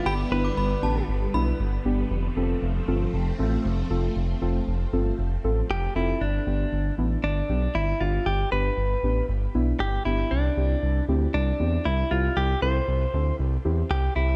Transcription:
X:1
M:4/4
L:1/16
Q:1/4=117
K:Gmix
V:1 name="Synth bell"
b2 z d' b2 a z3 b z4 z | z16 | z16 | z16 |
z16 | z16 | z16 |]
V:2 name="Clean electric guitar"
G2 B6 z8 | z16 | z12 G2 E2 | D6 z2 D4 E2 F2 |
G2 B6 z4 G2 E2 | D6 z2 D4 E2 F2 | G2 c6 z4 G2 E2 |]
V:3 name="Synth keys"
z2 [B,DE]2 z2 [B,DG]2 z2 [B,DE]2 z2 [B,DG]2 | z2 [CFA]2 z2 [CFA]2 z2 [CFA]2 z2 [CFA]2 | z2 [CFA]2 z2 [CFA]2 z2 [CFA]2 z2 [CFA]2 | z2 [B,DG]2 z2 [B,DE]2 z2 [B,DG]2 z2 [B,DG]2 |
z2 [B,DG]2 z2 [B,DG]2 z2 [B,DE]2 z2 [B,DG]2 | z2 [CEG]2 z2 [CEG]2 z2 [CEG]2 z2 [CEG]2 | z2 [CEA]2 z2 [CEA]2 z2 [CEG]2 z2 [CEG]2 |]
V:4 name="String machine" clef=bass
[D,G,B,]16 | [F,A,C]16- | [F,A,C]16 | z16 |
z16 | z16 | z16 |]
V:5 name="Analog synth bass" clef=bass
G,,,2 G,,,2 G,,,2 A,,,2 G,,,2 B,,,2 G,,,2 G,,,2 | F,,,2 F,,,2 F,,,2 G,,,2 F,,,2 A,,,2 F,,,2 F,,,2 | F,,,2 F,,,2 F,,,2 G,,,2 F,,,2 A,,,2 F,,,2 F,,,2 | G,,,2 G,,,2 G,,,2 A,,,2 G,,,2 B,,,2 G,,,2 G,,,2 |
G,,,2 G,,,2 G,,,2 A,,,2 G,,,2 B,,,2 G,,,2 G,,,2 | C,,2 C,,2 C,,2 D,,2 C,,2 E,,2 C,,2 C,,2 | C,,2 C,,2 C,,2 D,,2 C,,2 E,,2 C,,2 C,,2 |]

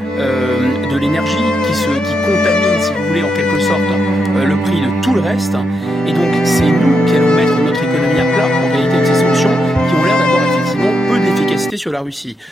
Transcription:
X:1
M:3/4
L:1/8
Q:1/4=61
K:G
V:1 name="Cello"
B2 c2 d2 | B4 z2 | [K:Gmix] G2 A2 B2 | A2 c2 G2 |]
V:2 name="Cello"
D2 D2 D2 | D6 | [K:Gmix] D4 C2 | D2 D2 D2 |]
V:3 name="Cello" clef=bass
A,2 A,2 A,2 | G,6 | [K:Gmix] F,4 E,2 | F,2 F,2 G,2 |]
V:4 name="Cello" clef=bass
F,,6 | G,,6 | [K:Gmix] B,,4 C,2- | C,4 B,,2 |]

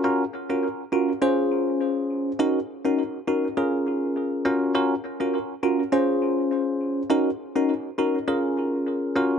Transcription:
X:1
M:4/4
L:1/16
Q:"Swing 16ths" 1/4=102
K:Ebdor
V:1 name="Tine electric piano"
[DFGB] z2 [DFGB] z2 [DFGB] z [DFAc]6- [DFAc] z | [DEGB] z2 [DEGB] z2 [DEGB] z [DFAB]6 [DFGB]2 | [DFGB] z2 [DFGB] z2 [DFGB] z [DFAc]6- [DFAc] z | [DEGB] z2 [DEGB] z2 [DEGB] z [DFAB]6 [DFGB]2 |]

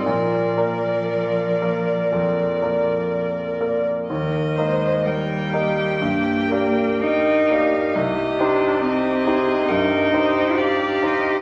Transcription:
X:1
M:4/4
L:1/8
Q:1/4=63
K:Bbmix
V:1 name="Violin"
d8 | e2 g4 g f | e2 e2 g2 f2 |]
V:2 name="Viola"
B8 | B c B G G B B2 | G2 G A B c d e |]
V:3 name="Grand piano"
B,, [B,Bd]2 [B,Bd] F,, [B,Bd]2 [B,Bd] | E,, [B,Be]2 [B,Be] G,, [B,Gd]2 [B,Gd] | C,, [EGc]2 [EGc] G,, [EGc]2 [EGc] |]
V:4 name="Cello"
F,6 z2 | z A, G,2 B,2 E2 | z D C2 E2 G2 |]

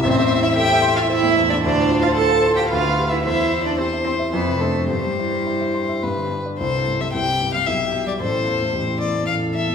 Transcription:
X:1
M:3/4
L:1/16
Q:1/4=111
K:C
V:1 name="Violin"
e12 | c8 B4 | c4 c4 c4 | c8 B2 z2 |
c3 e g3 f e3 d | c6 d2 f2 e2 |]
V:2 name="Violin"
c3 e g3 f e3 d | d3 f a3 g f3 e | e3 d c2 c2 B2 A2 | G8- G2 z2 |
A4 G4 G4 | A2 A2 G2 A6 |]
V:3 name="Cello"
C3 E G3 F E3 D | D3 F A3 G F3 E | E3 D C2 C2 B,2 A,2 | G,8- G,2 z2 |
z4 E4 G4 | A2 F2 E4 A4 |]
V:4 name="Grand piano"
A,,, E,, E c A e c' e c A, E,, A, | D,, A,, F c A f c' f D,, D, G B | E,, E, E c G e c' e F,, C, D c | G,, G, E c E e c' e G,, D, D d |
C,, E G,, G, C,, E G,, G, B,,, G B,, G, | A,,, E E,, A, A,,, E E,, A, A,,, E E,, A, |]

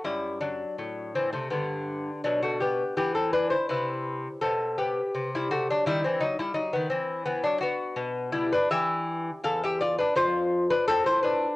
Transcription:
X:1
M:4/4
L:1/16
Q:1/4=83
K:Em
V:1 name="Lute"
[G,E]2 [F,D]4 [E,C] [C,A,] [D,B,]4 [F,D] [A,F] [B,G]2 | [B,G] [CA] [DB] [Ec] [EB]4 [CA]2 [B,G]3 [G,E] [A,F] [F,D] | [G,E] [E,C] [_G,_E] [=G,=E] [_G,_E] [_E,B,] [=E,C]2 [E,B,] [F,D] [B,F]4 [=G,=E] [DB] | [K:Ephr] [Ge]4 [Af] [Ge] [Fd] [DB] [Fc]3 [DB] [CA] [Ec] [DB]2 |]
V:2 name="Lute" clef=bass
F,,4 A,,4 G,,4 B,,4 | E,4 C,4 B,,4 C,4 | _E,4 z8 B,,4 | [K:Ephr] E,4 E,,4 F,,4 A,,4 |]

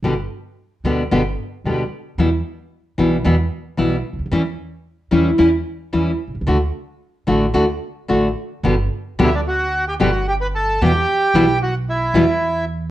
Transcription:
X:1
M:4/4
L:1/16
Q:1/4=112
K:G
V:1 name="Bandoneon"
z16 | z16 | z16 | z16 |
z4 [Ee] [Dd] [Ff]3 [Gg] [Ff]2 [Gg] [Bb] [Aa]2 | [Gg]6 [Ff]2 [Ee]6 z2 |]
V:2 name="Nylon-string guitar" clef=bass
[B,,D,G,B,G]2 z4 [B,,D,G,B,G]2 [B,,D,G,B,G]2 z2 [B,,D,G,B,G]2 z2 | [B,,E,G,B,E]2 z4 [B,,E,G,B,E]2 [B,,E,G,B,E]2 z2 [B,,E,G,B,E]2 z2 | [E,G,^CE]2 z4 [E,G,CE]2 [E,G,CE]2 z2 [E,G,CE]2 z2 | [D,A,DF]2 z4 [D,A,DF]2 [D,A,DF]2 z2 [D,A,DF]2 z2 |
[B,,D,G,B,G]2 z2 [B,,D,G,B,G]2 z4 [B,,D,G,B,G]2 z4 | [B,,E,G,B,E]2 z2 [B,,E,G,B,E]2 z4 [B,,E,G,B,E]2 z4 |]
V:3 name="Upright bass" clef=bass
G,,,3/2 z4 z/2 D,,3/2 z/2 G,,,3/2 z2 z/2 D,,3/2 z2 z/2 | E,,3/2 z4 z/2 B,,,3/2 z/2 E,,3/2 z2 z/2 B,,,3/2 z ^C,,/2 D,,/2 _E,,/2 | E,,3/2 z4 z/2 E,,3/2 z/2 E,,3/2 z2 z/2 E,,3/2 z B,,,/2 C,,/2 ^C,,/2 | D,,3/2 z4 z/2 A,,,3/2 z/2 D,,3/2 z2 z/2 A,,,3/2 z2 z/2 |
G,,,3/2 z2 z/2 D,,4- D,,3/2 z/2 G,,,4- G,,,3/2 z/2 | E,,3/2 z2 z/2 B,,,4- B,,,3/2 z/2 E,,4- E,,3/2 z/2 |]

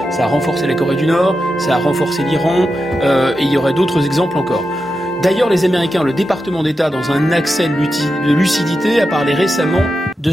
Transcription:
X:1
M:3/4
L:1/16
Q:1/4=54
K:F
V:1 name="Flute"
f3 z c'2 b2 _a2 g2 | a8- a2 z2 | f4 g4 f4 |]
V:2 name="Oboe"
c4 c4 _c4 | c8 c2 z2 | F G A B c2 B2 A2 G2 |]
V:3 name="Clarinet"
F4 F4 F4 | F8 E2 z2 | D8 C4 |]
V:4 name="French horn" clef=bass
F,4 F,4 F,4 | F,8 G,2 z2 | A,12 |]
V:5 name="Bassoon" clef=bass
D,,8 _D,,4 | C,,8- C,,2 z2 | F,,12 |]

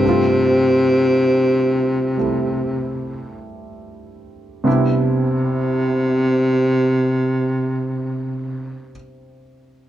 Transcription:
X:1
M:4/4
L:1/8
Q:"Swing" 1/4=46
K:C
V:1 name="Grand piano"
[G,,G,A,CF]4 [G,A,E]4 | [C,G,B,DE]8 |]
V:2 name="Baritone saxophone" clef=bass
C,6 z2 | C,8 |]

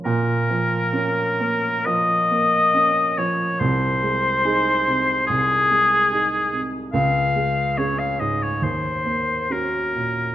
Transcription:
X:1
M:4/4
L:1/16
Q:1/4=70
K:Bbm
V:1 name="Oboe"
B8 e6 d2 | c8 A6- A z | f4 d f e d c4 B4 |]
V:2 name="Grand piano"
B,,2 F,2 [DB]2 B,2 F,2 B,2 [DB]2 F,2 | C,,2 A,2 [EA]2 C,2 C,,2 A,2 [EA]2 C,2 | D,,2 A,2 [DA]2 A,,2 E,,2 B,2 [DG]2 B,,2 |]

